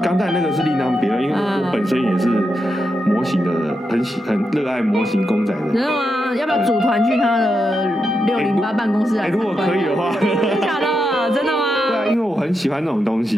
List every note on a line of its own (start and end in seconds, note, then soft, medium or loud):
0.00 3.63 F#3 medium
0.00 3.63 C4 medium
0.00 3.64 G#4 medium
0.00 3.63 D#5 medium
0.00 0.25 F5 medium
0.28 0.57 G5 medium
0.60 1.79 F#5 medium
3.68 7.36 B3 medium
3.68 7.36 G4 medium
3.68 7.36 G#4 medium
3.68 7.36 F5 medium
4.95 5.83 B4 medium
5.88 6.46 B4 medium
6.50 6.78 F5 medium
6.80 7.09 F5 medium
7.11 7.69 F5 medium
7.38 11.07 C4 medium
7.38 11.06 D#4 medium
7.38 11.06 G4 medium
7.38 11.06 D#5 medium
7.72 8.01 G5 medium
8.04 9.22 G5 medium
9.58 10.17 G4 loud
10.21 10.49 A#4 medium
10.50 10.79 G4 medium
10.81 11.10 A#4 medium
11.11 11.42 C#4 medium
11.11 11.42 E4 medium
11.11 11.42 G#4 medium
11.11 11.41 C5 medium
11.42 12.14 C4 medium
11.42 12.14 D#4 medium
11.42 12.14 G4 medium
11.42 11.73 A#4 medium
11.75 12.04 C5 medium
12.06 12.14 D#5 medium